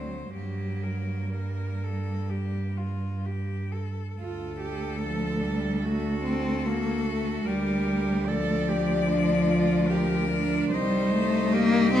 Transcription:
Already playing: D2 F#3 C4 C5
0.34 G2 F#3 A#3 G4
0.84 A#4
1.32 G3 A#4
1.84 A4
2.30 G4
2.77 F4
3.26 G4
3.72 A4
4.16 D2 F4 A4
4.60 G4
5.00 F3 A4
5.41 G3
5.83 A3 F#4 A4
6.23 C4
6.66 A#3 F#4
7.07 A3
7.45 D2 G3 G4 A#4
8.26 F3 A4 D5
8.69 G4
9.09 D4
9.50 F4
9.88 G4 A#4
10.31 D4
10.71 C2 G3 D#4 C5
11.12 A3
11.54 A#3 G4
11.94 C4

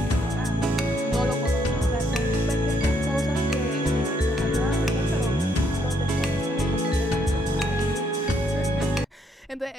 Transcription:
Already playing: G#5 G#6, downlifter
0.09 A1 C#3 A3 B3 C#4 E4 G#4, kick, mid tom, open hi-hat, cabasa
0.30 cabasa
0.45 cabasa
0.62 B3 C#4 E4 G#4, open hi-hat, cabasa
0.78 C#5, finger snap, open hi-hat, cabasa
0.98 cabasa
1.11 A1 B3 C#4 E4 G#4, open hi-hat, cabasa
1.31 open hi-hat, cabasa
1.45 B4, kick, open hi-hat, cabasa
1.64 E1 B3 C#4 E4 G#4, mid tom, cabasa
1.81 A1, kick, open hi-hat, cabasa
1.99 A1, open hi-hat, cabasa
2.13 A4, finger snap, open hi-hat, cabasa
2.33 B3 C#4 E4 G#5, finger snap, open hi-hat, cabasa
2.50 cabasa
2.68 open hi-hat, cabasa
2.81 D2 D3 A3 C#4 E4 F#4 C#5, kick, mid tom, open hi-hat, cabasa
3.03 cabasa
3.18 cabasa
3.35 A3 C#4 E4 F#4, open hi-hat, cabasa
3.50 B4, finger snap, open hi-hat, cabasa
3.71 cabasa
3.84 D2 A3 C#4 E4 F#4, open hi-hat, cabasa
4.05 open hi-hat, cabasa
4.19 A4, kick, open hi-hat, cabasa
4.37 A1 A3 C#4 E4 F#4, finger snap, cabasa
4.54 A1, open hi-hat, cabasa
4.71 A3 C#4 E4 A4, open hi-hat, cabasa
4.87 A3 C#4 E4 B4, finger snap, open hi-hat, cabasa
5.06 open hi-hat, cabasa
5.22 cabasa
5.39 F#2, open hi-hat, cabasa
5.55 F#1 E3 A3 C#4 E4 G#4 G#5, kick, mid tom, open hi-hat, cabasa
5.74 cabasa
5.91 cabasa
6.08 A3 C#4 E4 G#4, open hi-hat, cabasa
6.17 C#5
6.24 B4, finger snap, open hi-hat, cabasa
6.43 cabasa
6.58 F#1 A3 C#4 E4 G#4, open hi-hat, cabasa
6.77 open hi-hat, cabasa
6.85 B4
6.92 A4, kick, open hi-hat, cabasa
7.10 E1 A3 C#4 E4 G#5, mid tom, cabasa
7.26 F#1, kick, open hi-hat, cabasa
7.45 F#1, open hi-hat, cabasa
7.59 G#4, finger snap, open hi-hat, cabasa
7.77 B3 D4 F#4 G#4, finger snap, open hi-hat, cabasa
7.94 F#3 B3, cabasa
8.14 open hi-hat, cabasa
8.28 G#1 B3 D4 F#4 G#4 C#5, kick, mid tom, open hi-hat, cabasa
8.48 cabasa
8.64 cabasa
8.80 B3 D4 F#4 G#4, open hi-hat, cabasa
8.97 B4, finger snap, open hi-hat, cabasa

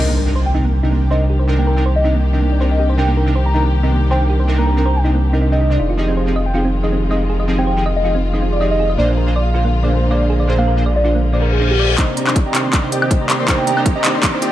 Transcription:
Already playing: C3 C4
0.00 C2 D#3 A#3 C4 D4 D#4 G4 A#4 D#5, impact
0.08 A#3
0.17 A#4
0.26 C3 C4 D4 D#4 A#4
0.36 C5
0.46 G5
0.54 C3 C4 D4 D#4 A#4
0.65 A#3
0.83 C3 C4 D4 D#4 A#4
0.92 A#3
1.10 C3 C4 D4 D#4 A#4 C5 D#5
1.30 G4
1.39 C5
1.47 C3 C4 D4 D#4 A#4
1.58 A#3 G5
1.67 A#4
1.76 C3 C4 D4 D#4 A#4
1.86 C5
1.96 D#5
2.03 C3 C4 D4 D#4 A#4
2.15 A#3
2.32 C3 C4 D4 D#4 A#4
2.42 A#3
2.52 D5
2.60 C3 C4 D4 D#4 A#4 C5
2.71 D#5
2.79 G4
2.89 C5
2.97 C3 C4 D4 D#4 A#4 G5
3.08 A#3
3.17 A#4
3.26 C3 C4 D4 D#4 A#4
3.36 C5
3.46 A#5
3.54 C3 C4 D4 D#4 A#4
3.64 A#3
3.82 C3 C4 D4 D#4 A#4
3.92 A#3
4.10 C3 C4 D4 D#4 A#4 C5 G5
4.30 G4
4.40 C5
4.47 C3 C4 D4 D#4 A#4
4.58 A#3 A#5
4.67 A#4
4.76 C3 C4 D4 D#4 A#4
4.86 C5
4.96 G5
5.04 C3 C4 D4 D#4 A#4
5.15 A#3
5.33 C3 C4 D4 D#4 A#4
5.42 D#4
5.51 C3 C4 D4 D#4 A#4 D#5
5.61 D#4
5.70 C3 C4 D4 D#4 A#4 D5
5.79 F1 D#3 G#3 D#4 F4
5.90 F4
5.97 F3 C4 D#4 G4 G#4 D#5
6.08 C4
6.17 C5
6.26 F3 C4 D#4 G4 G#4
6.36 D#5
6.46 G5
6.54 F3 C4 D#4 F4 G4 G#4
6.65 C4
6.82 F3 C4 D#4 G4 G#4 D#5
6.92 C4
7.10 F3 C4 D#4 G4 G#4 D#5
7.30 G#4
7.40 D#5
7.48 F3 C4 D#4 G4 G#4
7.58 C4 G5
7.67 C5
7.76 F3 C4 D#4 G4 G#4
7.86 D#5
7.96 D#5
8.04 F3 C4 D#4 F4 G4 G#4
8.15 C4
8.33 F3 C4 D#4 G4 G#4 D#5
8.42 C4
8.52 D5
8.60 F3 C4 D#4 G4 G#4 D#5
8.71 D#5
8.80 G#4
8.90 D#5
8.97 A#1 A#2 D3 G#3 A#3 D4 G#4 C5 D5
9.09 A#3
9.17 A#4
9.26 A#2 A#3 D4 G#4 C5
9.36 D5
9.46 F5
9.54 A#2 A#3 D4 F4 G#4 C5
9.65 A#3
9.82 A#2 A#3 D4 G#4 C5 D5
9.92 A#3
10.10 A#2 A#3 D4 G#4 C5 D5
10.30 G#4
10.40 D5
10.47 A#2 A#3 D4 G#4 C5
10.58 A#3 F5
10.67 A#4
10.76 A#2 A#3 D4 G#4 C5
10.86 D5
10.96 D5
11.03 A#2 A#3 D4 F4 G#4 C5
11.15 A#3
11.23 reverse cymbal
11.32 A#2 A#3 D4 G#4 C5 D5
11.42 A#4
11.52 G#4
11.60 A#2 A#3 D4 G#4 C5
11.71 G4
11.79 D5
11.89 D5
11.97 C3 D#3 A#3 C4 D4 D#4 G4 C5 D5 D#5 A#5, kick, clap, closed hi-hat, riser
12.17 C4 G4 D5 D#5 A#5, closed hi-hat
12.26 C3 A#3 C4 D4 D#4 G4 C5 D5 D#5 A#5, clap, high woodblock
12.36 kick, closed hi-hat
12.46 C4 G4 D5 D#5 G5 A#5
12.53 C3 A#3 D4 D#4 C5, clap, closed hi-hat
12.65 C4 G4 D5 D#5 C6
12.73 C4 G4 D5 D#5 A#5, kick, clap, closed hi-hat
12.82 C3 A#3 D4 D#4 C5
12.92 C4 G4 D5 D#5 G5, closed hi-hat
13.02 C4 G4 D5 D#5 G5, high woodblock
13.10 C3 A#3 D4 D#4 C5 D#5, kick, closed hi-hat
13.21 C4 G4 D5 D#5 A#5
13.30 clap, closed hi-hat
13.40 C4 G4 D5 D#5 C6
13.47 C3 A#3 C4 D4 D#4 G4 C5 D5 D#5 A#5, kick, clap, closed hi-hat
13.58 G5
13.67 C4 G4 D5 D#5 A#5, closed hi-hat
13.76 C3 A#3 C4 D4 D#4 G4 C5 D5 D#5 A#5, high woodblock
13.86 kick, closed hi-hat
13.95 C4 G4 D5 D#5 A#5
14.03 C3 A#3 D4 D#4 C5, clap, closed hi-hat
14.14 C4 G4 D5 D#5 C6
14.23 C4 G4 D5 D#5 A#5, kick, clap, closed hi-hat
14.32 C3 A#3 D4 D#4 C5
14.42 C4 G4 D5 D#5 G5, closed hi-hat

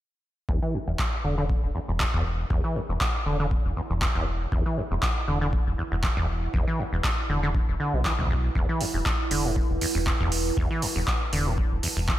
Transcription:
0.49 E1 E2 E4, kick
0.57 B4
0.62 E3
0.74 E2
0.87 E1 E2 F#5
0.95 E6
0.99 kick, clap
1.24 E1 D3
1.38 D3
1.50 kick
1.63 E1
1.75 E2
1.88 E1 E2
2.00 E2, kick, clap
2.14 E1 E2
2.50 E1 E2, kick
2.64 E3
2.76 E2
2.89 E1 E2
3.01 kick, clap
3.26 E1 D3
3.40 D3
3.51 kick
3.65 E1
3.76 E2
3.90 E1 E2
4.02 E2, kick, clap
4.15 E1 E2
4.52 E1 E2, kick
4.66 E3
4.77 E2
4.91 E1 E2
5.03 kick, clap
5.28 E1 D3
5.41 D3
5.53 kick
5.67 E1
5.78 E2
5.92 E1 E2
6.03 E2, kick, clap
6.17 E1 E2
6.54 E1 E2, kick
6.67 E3
6.79 E2
6.93 E1 E2
7.04 kick, clap
7.29 E1 D3
7.43 D3
7.55 kick
7.68 E1
7.80 D3
7.93 B1 B2
8.05 E3, kick, clap
8.19 B1 D2, kick
8.30 E2
8.55 E1 E2, kick
8.69 E3
8.81 E2, open hi-hat
8.94 E1 E2
9.02 A5
9.06 kick, clap
9.31 E1 D3, open hi-hat
9.45 A2
9.56 kick
9.70 E1
9.81 E2, open hi-hat
9.95 E1 E2
10.07 E2, kick, clap
10.20 E1 E2
10.32 open hi-hat
10.57 E1 E2, kick
10.71 E3
10.82 E2, open hi-hat
10.96 E1 E2
11.08 kick, clap
11.33 E1 D3, open hi-hat
11.46 A2
11.58 kick
11.72 E1
11.83 E2, open hi-hat
11.97 E1 E2
12.08 E2, kick, clap

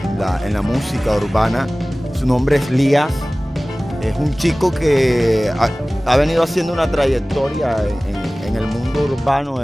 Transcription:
Already playing: A1 C3 F3 E4
0.04 G3, ride, high conga, low conga
0.17 F3
0.27 D2 C3, kick, ride, muted conga
0.40 F3, ride
0.51 kick, ride, low conga
0.63 D2 C4 E4 F4 D5, muted conga
0.74 snare, ride, high conga
0.87 snare
0.98 D3, kick, ride
1.10 A1 C4 E4 F4 A4, muted conga
1.21 ride
1.33 C4 E4 F4 A4, kick, high conga
1.45 F3 C4 E4 F4 A4, snare, ride, muted conga
1.57 snare
1.68 A1, ride
1.80 snare
1.91 ride, muted conga, high conga, low conga
2.04 D3
2.15 D2 D3, kick, ride
2.28 muted conga
2.39 kick, ride, low conga
2.51 C4 E4 F4 A4, snare
2.62 snare, ride, high conga
2.74 C3, snare, muted conga
2.85 D3, ride
2.98 C4 E4 F4 A4
3.09 D2 C3, kick, ride, muted conga
3.21 C4 D4 E4 F4 A4, ride, high conga
3.32 kick, ride
3.55 A1 D3, snare, ride, muted conga
3.68 C4 E4 F4 A4
3.79 G3, ride, high conga, low conga
3.91 F3, muted conga
4.03 D2 C3, kick, ride
4.15 F3, ride
4.25 kick, ride, low conga
4.38 D2 C4 E4 F4 D5, muted conga
4.49 snare, ride, high conga
4.62 snare
4.72 D3, kick, ride, muted conga
4.85 A1 C4 E4 F4 A4
4.96 snare, ride
5.08 C4 E4 F4 A4, snare, high conga
5.20 A1 F3 C4 E4 F4 A4, snare, ride, muted conga
5.32 snare
5.43 A1, ride
5.55 snare, muted conga
5.66 C4 E4 F4 A4, ride, high conga, low conga
5.79 A1 D3
5.90 G2 A#2 G3 F4 A4, kick, ride
6.13 kick, ride, muted conga, low conga
6.26 F4 A4 A#4 D5, snare
6.37 snare, ride, high conga
6.49 F3, snare, muted conga
6.60 G3, ride
6.73 F4 A4 A#4 D5
6.84 G2 F3, kick, ride
6.96 F4 G4 A4 A#4 D5, ride, muted conga, high conga
7.07 kick, ride
7.30 D2 G3, snare, ride, muted conga
7.43 F4 A4 A#4 D5
7.54 C4, ride, high conga, low conga
7.67 A#3
7.77 G2 F3, kick, ride, muted conga
7.90 A#3, ride
8.01 kick, ride, low conga
8.13 G2 F4 A4 A#4 F5, muted conga
8.24 snare, ride, high conga
8.36 snare
8.48 G3, kick, ride
8.60 G1 F4 A4 A#4 D5, muted conga
8.71 ride
8.84 F4 A4 A#4 D5, kick, high conga
8.95 A#3 F4 A4 A#4 D5, snare, ride, muted conga
9.07 snare
9.18 D2, ride

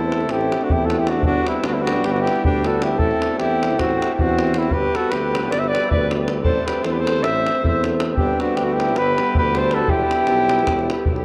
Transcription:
Already playing: E2 A3 C4 E4 A4
0.12 davul high
0.20 davul high
0.29 A1 E4 G4, davul high
0.41 davul high
0.52 davul high
0.61 D4 F#4, davul high
0.70 E2 E4 G4, davul low
0.85 F#4 A4
0.90 davul high
0.98 E4 G4
1.07 D4 F#4, davul high
1.23 G1 G3 B3 D4 F#4, davul low
1.47 C4 E4, davul high
1.64 D2 D4 F#4, davul high
1.73 C4 E4
1.82 D4 F#4
1.87 davul high
1.96 davul high
2.04 G1 D4 G4, davul high
2.11 D4 F#4
2.16 davul high
2.20 E4 G4
2.27 davul high
2.36 davul high
2.45 D2 D4 G4, davul low
2.64 F#4 A4, davul high
2.82 E4 G4, davul high
2.98 A1 A3 C4 E4 A4, davul low
3.11 davul high
3.22 davul high
3.38 E2 E4 G4, davul high
3.51 davul high
3.63 davul high
3.71 davul high
3.79 A1 C4 F#4, davul high, davul low
3.91 davul high
4.02 davul high
4.14 E4 G4
4.19 E2 C4 F#4, davul low
4.29 davul high
4.39 davul high
4.47 davul high
4.54 C4 E4, davul high
4.63 davul high
4.71 G1 G3 B3 G4 B4, davul low
4.95 F#4 A4, davul high
5.11 D2 G4 B4, davul high
5.35 davul high
5.43 davul high
5.51 G1 B4 D5, davul high
5.59 C5 E5
5.64 B4 D5, davul high
5.75 davul high
5.84 C5 E5, davul high
5.89 D2 B4 D5, davul low
6.11 davul high
6.28 davul high
6.43 A1 A3 C4 A4 C5, davul low
6.66 G4 B4, davul high
6.83 E2 A4 C5, davul high
6.92 G4 B4
6.98 A4 C5
7.07 davul high
7.16 davul high
7.23 A1 C5 E5, davul high
7.36 davul high
7.47 davul high
7.55 davul high
7.63 E2 E5, davul low
7.68 C5
7.84 davul high
8.00 davul high
8.15 G1 G3 B3 G4, davul low
8.19 D4
8.40 D4 F#4, davul high
8.56 D2 D4 G4, davul high
8.64 D4 F#4
8.73 E4 G4
8.80 davul high
8.89 davul high
8.96 G1 G4 B4, davul high
9.07 davul high
9.18 davul high
9.27 davul high
9.35 D2 G4 B4, davul low
9.55 A4 C5, davul high
9.71 F#4 A4, davul high
9.88 E1 G3 B3 E4 G4, davul low
10.11 davul high
10.19 davul high
10.27 B1, davul high
10.49 davul high
10.59 davul high
10.67 E1, davul high, davul low
10.79 davul high
10.90 davul high
10.98 davul high
11.06 B1, davul low
11.16 davul high

